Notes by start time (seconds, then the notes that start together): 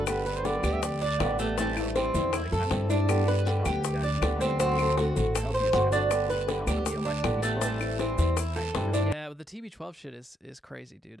Already playing: G1
0.06 D3 G3 B3 G4 B4, high bongo, long guiro, claves, maracas
0.25 G3 B3 G4 B4, maracas
0.36 C5
0.44 D3 G3 B3 G4 D5, high bongo, short guiro, maracas
0.63 D2 G3 B3 G4, short guiro, claves, maracas
0.73 E5
0.82 D5, muted steel-string acoustic guitar stroke, high bongo, long guiro, maracas
1.01 D4, maracas
1.20 A1 D3 G3 B3 G4, high bongo, low bongo, short guiro, claves, maracas
1.39 G3 A3 B3 G4, short guiro, maracas
1.58 E3 G3 A3 C4 E4, high bongo, long guiro, maracas
1.76 G3 C4 E4, claves, maracas
1.95 E3 G3 C4 E4, high bongo, short guiro, maracas
2.14 E2 G3 C4 E4, high bongo, short guiro, maracas
2.33 E4, muted steel-string acoustic guitar stroke, high bongo, long guiro, claves, maracas
2.52 F#2 A4, high bongo, maracas
2.70 G2 E3 G3 C4 E4, high bongo, low bongo, short guiro, maracas
2.89 G3 C4 D4 E4, high bongo, short guiro, maracas
3.08 D3 G3 B3 G4, high bongo, long guiro, claves, maracas
3.27 G3 B3 G4 B4, maracas
3.45 D3 G3 B3 G4, high bongo, short guiro, maracas
3.64 D2 G3 B3 G4, short guiro, claves, maracas
3.84 muted steel-string acoustic guitar stroke, high bongo, long guiro, maracas
4.03 D4, maracas
4.21 D2 D3 G3 B3 G4, high bongo, low bongo, short guiro, claves, maracas
4.41 G3 B3 C4 G4, short guiro, maracas
4.59 D3 A3 C4 F#4, high bongo, long guiro, maracas
4.78 A3 C4 F#4, claves, maracas
4.97 D3 A3 C4 F#4, high bongo, short guiro, maracas
5.16 A1 A3 C4 F#4, high bongo, short guiro, maracas
5.35 A4, muted steel-string acoustic guitar stroke, high bongo, long guiro, claves, maracas
5.54 C5, high bongo, maracas
5.72 G1 D3 A3 C4 F#4, high bongo, low bongo, short guiro, maracas
5.91 A3 C4 D4 F#4, high bongo, short guiro, maracas
6.11 D3 G3 B3 G4, high bongo, long guiro, claves, maracas
6.29 G3 B3 G4 B4, maracas
6.48 D3 G3 B3 G4, high bongo, short guiro, maracas
6.67 D2 G3 B3 G4, short guiro, claves, maracas
6.86 muted steel-string acoustic guitar stroke, high bongo, long guiro, maracas
7.05 D4, maracas
7.23 A1 D3 G3 B3 G4, high bongo, low bongo, short guiro, claves, maracas
7.42 G3 A3 B3 G4, short guiro, maracas
7.61 E3 G3 A3 C4 E4, high bongo, long guiro, maracas
7.80 G3 C4 E4, claves, maracas
7.99 E3 G3 C4 E4, high bongo, short guiro, maracas
8.18 E2 G3 C4 E4, high bongo, short guiro, maracas
8.37 E4, muted steel-string acoustic guitar stroke, high bongo, long guiro, claves, maracas
8.56 A4, high bongo, maracas
8.74 G2 E3 G3 C4 E4, high bongo, low bongo, short guiro, maracas
8.92 G3 C4 D4 E4, high bongo, short guiro, maracas